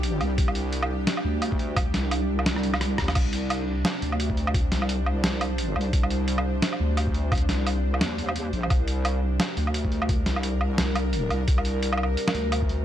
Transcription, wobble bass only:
0.00 0.20 C2 loud
0.21 0.37 C2 loud
0.38 1.06 C2 loud
1.25 1.93 D2 loud
1.94 2.45 C2 loud
2.46 2.97 C2 loud
2.98 3.14 D#2 loud
3.16 3.84 C2 loud
4.02 4.71 D2 loud
4.72 5.23 C2 loud
5.24 5.75 C2 loud
5.76 5.92 C2 medium
5.93 6.61 C2 loud
6.80 7.48 D2 loud
7.49 8.00 C2 loud
8.01 8.52 D#2 loud
8.53 8.69 A#1 loud
8.71 9.39 C2 loud
9.57 10.25 D2 loud
10.26 10.77 C2 loud
10.78 11.29 C2 loud
11.30 11.47 C2 loud
11.48 12.16 C2 loud
12.35 12.85 D2 loud

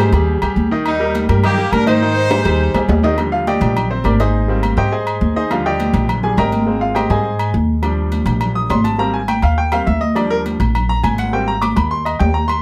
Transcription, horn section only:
0.00 0.11 D#4 medium
0.00 0.11 C5 loud
0.87 1.27 G3 medium
0.87 1.27 D#4 loud
1.45 1.71 A#3 medium
1.45 1.71 G4 loud
1.73 1.88 D4 medium
1.73 1.87 A#4 loud
1.87 2.85 D#4 medium
1.87 2.85 C5 loud

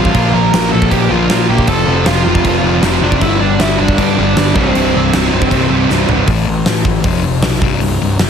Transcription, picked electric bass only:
0.00 0.14 A1 loud
0.14 0.33 A#1 medium
0.34 0.52 A#1 medium
0.54 0.72 A#1 medium
0.74 0.91 A#1 medium
0.92 1.10 A#1 medium
1.10 1.29 A#1 medium
1.30 1.48 A#1 medium
1.49 1.67 A#1 medium
1.68 1.86 F1 medium
1.86 2.05 F1 medium
2.06 2.25 F1 medium
2.25 2.44 F1 medium
2.45 2.63 F1 medium
2.64 2.81 F1 loud
2.82 3.01 F1 medium
3.02 3.21 F1 medium
3.21 3.40 G1 medium
3.41 3.59 G1 medium
3.61 3.79 G1 medium
3.79 3.97 G1 medium
3.98 4.17 G2 medium
4.18 4.36 G1 loud
4.37 4.55 G1 loud
4.74 4.93 C1 loud
4.95 5.13 C1 medium
5.13 5.31 C1 medium
5.32 5.51 C1 medium
5.51 5.69 C1 medium
5.70 5.88 C1 loud
5.89 6.08 C1 medium
6.08 6.27 G1 loud
6.28 6.45 A1 medium
6.47 6.65 A1 medium
6.66 6.84 A1 medium
6.85 7.04 A1 medium
7.04 7.40 F1 medium
7.42 7.60 B1 medium
7.61 7.79 C1 medium
7.81 7.99 C1 medium
8.01 8.18 C1 medium
8.19 8.29 F#1 medium

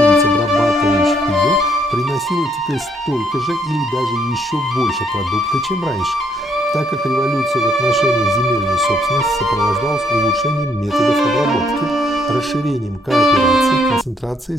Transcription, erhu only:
0.00 0.44 D5 medium
0.47 1.28 D5 medium
1.32 1.62 C6 medium
1.60 1.89 D6 medium
1.89 2.09 D6 medium
2.07 2.29 A#5 medium
2.27 2.47 C6 medium
2.45 2.76 A#5 medium
2.75 2.82 G5 medium
2.81 2.88 F5 soft
2.87 2.96 G5 medium
2.95 3.12 A#5 medium
3.13 3.33 C6 medium
3.32 3.50 D6 medium
3.49 3.67 C6 medium
3.68 3.90 A#5 medium
3.88 4.17 C6 medium
4.16 4.32 D6 medium
4.32 4.53 A#5 medium
4.51 4.72 C6 medium
4.71 4.90 D6 medium
4.89 5.09 A#5 medium
5.08 5.29 C6 medium
5.27 5.45 D6 medium
5.45 5.65 D6 medium
5.64 5.79 C6 medium
5.79 6.01 A#5 medium
5.79 5.83 C6 medium
5.99 6.21 D6 medium
6.20 6.39 C6 medium
6.39 6.93 D6 medium
6.96 8.60 D6 medium
8.64 8.85 D6 medium
8.83 9.03 C6 medium
9.02 9.23 D6 medium
9.21 9.42 A#5 medium
9.40 9.57 C6 medium
9.58 9.75 D6 medium
9.78 10.58 D6 medium
10.91 11.20 D5 medium
11.19 11.50 C5 medium
11.49 11.77 A#4 medium
11.76 12.56 D5 medium
13.11 13.38 D5 loud
13.36 13.92 C5 loud
13.90 14.01 A#4 medium

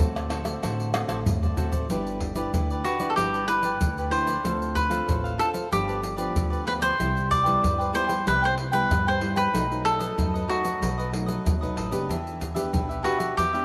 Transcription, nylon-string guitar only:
0.00 0.60 A2 soft
0.00 0.40 A3 medium
0.00 0.41 C4 medium
0.00 0.41 F#4 medium
0.44 0.88 A3 medium
0.44 0.89 C4 medium
0.44 0.89 F#4 medium
0.63 1.23 D3 medium
0.94 1.35 A3 medium
0.94 1.36 C4 medium
0.94 1.36 F#4 medium
1.27 1.87 A2 medium
1.57 1.84 A3 medium
1.57 1.85 C4 medium
1.57 1.85 F#4 medium
1.90 2.51 G3 medium
1.90 2.33 D4 medium
1.90 2.33 E4 medium
1.90 2.33 B4 medium
2.35 2.95 D4 medium
2.35 2.95 E4 medium
2.35 2.96 B4 medium
2.54 3.14 D3 soft
3.00 3.43 D4 medium
3.00 3.44 E4 medium
3.00 3.44 B4 medium
3.17 3.78 G3 medium
3.47 3.89 D4 soft
3.47 3.90 E4 medium
3.47 3.90 B4 medium
3.80 4.41 D3 medium
4.11 4.31 D4 medium
4.11 4.31 E4 medium
4.11 4.31 B4 medium
4.43 5.05 D3 medium
4.43 4.87 C4 medium
4.43 4.87 F4 medium
4.43 4.87 A4 medium
4.89 5.34 C4 medium
4.89 5.34 F4 medium
4.89 5.34 A4 medium
5.07 5.69 A2 soft
5.38 5.66 C4 medium
5.38 5.66 F4 medium
5.38 5.67 A4 medium
5.72 6.33 G2 medium
5.72 6.15 F3 medium
5.72 6.15 B3 medium
5.72 6.15 D4 medium
6.18 6.62 F3 medium
6.18 6.62 B3 medium
6.18 6.62 D4 medium
6.36 6.96 D3 medium
6.66 6.94 F3 medium
6.66 6.94 B3 medium
6.66 6.94 D4 medium
6.99 7.60 C3 medium
6.99 7.42 G3 medium
6.99 7.43 E4 medium
7.46 7.89 G3 medium
7.46 7.90 B3 medium
7.46 7.90 E4 medium
7.64 8.24 G2 soft
7.94 8.21 G3 medium
7.94 8.21 B3 medium
7.94 8.22 E4 medium
8.27 8.88 C3 medium
8.27 8.57 G3 soft
8.27 8.57 B3 soft
8.27 8.57 E4 medium
8.72 9.17 G3 medium
8.72 9.17 B3 medium
8.72 9.17 E4 medium
8.90 9.51 G2 medium
9.21 9.49 G3 medium
9.21 9.49 B3 medium
9.21 9.49 E4 medium
9.54 10.15 B2 medium
9.54 9.65 F#3 medium
9.54 9.65 A3 medium
9.54 9.66 D#4 medium
9.71 10.13 F#3 medium
9.71 10.14 A3 medium
9.71 10.14 D#4 medium
10.18 10.79 F#2 medium
10.18 10.45 F#3 medium
10.18 10.45 A3 medium
10.18 10.45 D#4 medium
10.49 10.91 F#3 medium
10.49 10.91 A3 medium
10.49 10.91 D#4 medium
10.81 11.42 B2 medium
11.12 11.56 F#3 medium
11.12 11.56 A3 medium
11.12 11.56 D#4 medium
11.45 12.06 F#2 medium
11.62 11.89 F#3 medium
11.62 11.89 A3 soft
11.62 11.89 D#4 medium
11.91 12.19 B3 medium
11.91 12.19 D4 medium
11.91 12.20 G4 medium
12.10 12.70 E3 medium
12.55 12.99 B3 medium
12.55 12.99 D4 medium
12.55 12.99 G4 medium
12.73 13.34 B2 medium
13.04 13.35 B3 medium
13.04 13.35 D4 medium
13.04 13.35 G4 medium
13.37 13.64 E3 medium
13.54 13.64 B3 medium
13.54 13.64 D4 medium
13.54 13.64 G4 medium

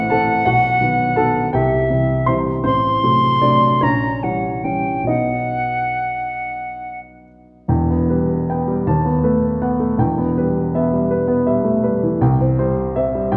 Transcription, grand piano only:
0.00 0.49 A1 medium
0.00 0.11 E3 soft
0.00 0.11 A3 soft
0.00 0.12 C4 soft
0.00 0.48 E4 medium
0.00 0.11 E5 medium
0.10 0.43 E3 soft
0.10 0.43 A3 soft
0.10 0.43 C4 soft
0.10 0.44 A4 medium
0.10 0.46 A5 medium
0.45 0.80 B1 medium
0.45 1.13 F#4 medium
0.45 1.17 F#5 medium
0.81 1.13 D#3 soft
0.81 1.13 F#3 soft
0.81 1.14 B3 soft
1.16 1.50 D#3 soft
1.16 1.50 F#3 soft
1.16 1.51 B3 soft
1.16 1.51 A4 medium
1.16 1.54 A5 medium
1.53 1.90 C2 medium
1.53 2.24 G4 soft
1.53 2.28 G5 medium
1.90 2.24 C3 soft
1.90 2.24 E3 soft
1.90 2.24 G3 soft
2.26 2.61 C3 soft
2.26 2.62 E3 soft
2.26 2.62 G3 soft
2.26 2.62 C5 medium
2.26 2.65 C6 medium
2.64 3.02 A1 soft
2.64 3.39 C4 medium
2.64 3.42 C5 medium
3.04 3.39 C3 soft
3.04 3.39 F#3 soft
3.04 3.39 A3 soft
3.42 3.79 C3 soft
3.42 3.79 F#3 soft
3.42 3.79 A3 soft
3.42 3.80 D4 medium
3.42 3.82 D5 medium
3.81 4.22 A#1 medium
3.81 4.22 C#4 medium
3.81 5.08 C#5 medium
4.23 4.62 E3 soft
4.23 4.62 G3 soft
4.23 4.62 C#4 soft
4.64 5.04 E3 soft
4.64 5.04 G3 soft
4.64 5.04 C#4 soft
5.03 7.62 B1 soft
5.03 7.64 F#3 soft
5.03 7.64 B3 soft
5.03 7.26 D#5 medium
5.08 7.22 D#4 soft
7.68 8.83 E1 medium
7.68 8.83 E2 medium
7.68 8.33 G5 medium
7.90 8.22 B3 medium
8.09 8.41 G3 medium
8.09 8.72 B4 medium
8.50 8.80 B3 medium
8.50 8.88 G5 medium
8.68 8.87 G3 medium
8.87 9.96 D#2 medium
8.87 9.46 A5 medium
9.05 9.35 B3 medium
9.23 9.53 A3 medium
9.23 9.83 B4 medium
9.62 9.92 B3 medium
9.62 9.99 F#5 medium
9.80 9.99 A3 medium
9.98 12.17 E1 medium
9.98 12.18 E2 medium
9.98 10.60 G5 medium
10.18 10.48 B3 medium
10.38 10.67 G3 medium
10.38 10.96 B4 medium
10.75 11.04 B3 medium
10.75 11.33 E5 medium
10.93 11.22 G3 medium
11.11 11.70 B4 medium
11.28 11.58 B3 medium
11.47 11.77 G3 medium
11.47 12.07 E5 medium
11.64 11.84 A3 medium
11.83 12.14 G3 medium
11.83 12.21 B4 medium
12.03 12.22 E3 medium
12.21 13.29 C2 medium
12.21 12.81 G5 medium
12.41 12.70 C4 medium
12.59 12.89 G3 medium
12.59 13.18 C5 medium
12.96 13.25 C4 medium
12.96 13.33 E5 medium
13.15 13.33 G3 medium
13.32 13.36 B1 medium
13.32 13.36 G5 medium

